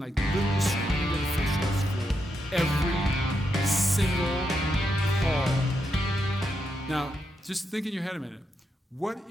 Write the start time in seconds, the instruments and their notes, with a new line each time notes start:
0.17 fingered electric bass G1, overdriven electric guitar G2, kick, crash
0.41 crash
0.65 fingered electric bass A#1, overdriven electric guitar A#2, snare, crash
0.90 fingered electric bass D2, overdriven electric guitar D3, kick, crash
1.14 crash
1.38 fingered electric bass G1, overdriven electric guitar G2, kick, crash
1.61 fingered electric bass G1, overdriven electric guitar G2, snare, crash
1.86 crash
1.99 snare
2.10 kick, crash
2.34 crash
2.58 fingered electric bass D2, overdriven electric guitar D3, snare, crash
2.82 fingered electric bass G1, overdriven electric guitar G2, kick, crash
3.06 fingered electric bass C2, overdriven electric guitar C3, kick, crash
3.30 fingered electric bass G1, overdriven electric guitar G2, crash
3.54 fingered electric bass G1, overdriven electric guitar G2, snare, crash
3.78 fingered electric bass G1, overdriven electric guitar G2, crash
4.02 fingered electric bass C2, overdriven electric guitar C3, kick, crash
4.26 crash
4.50 fingered electric bass D#2, overdriven electric guitar D#3, snare, crash
4.74 fingered electric bass G2, overdriven electric guitar G3, kick, crash
4.98 crash
5.22 fingered electric bass C2, overdriven electric guitar C3, kick, crash
5.46 fingered electric bass C2, overdriven electric guitar C3, snare, crash
5.70 crash
5.83 snare
5.94 fingered electric bass G2, overdriven electric guitar G3, kick, crash
6.18 crash
6.42 fingered electric bass C2, overdriven electric guitar C3, snare, crash
6.66 crash
6.90 crash
7.14 fingered electric bass D#2, overdriven electric guitar D#3, kick, crash
7.39 fingered electric bass C2, overdriven electric guitar C3, snare
7.51 snare
7.62 snare
7.74 snare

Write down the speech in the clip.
like literally screamed at officials for every single call. Now, just think in your head a minute. What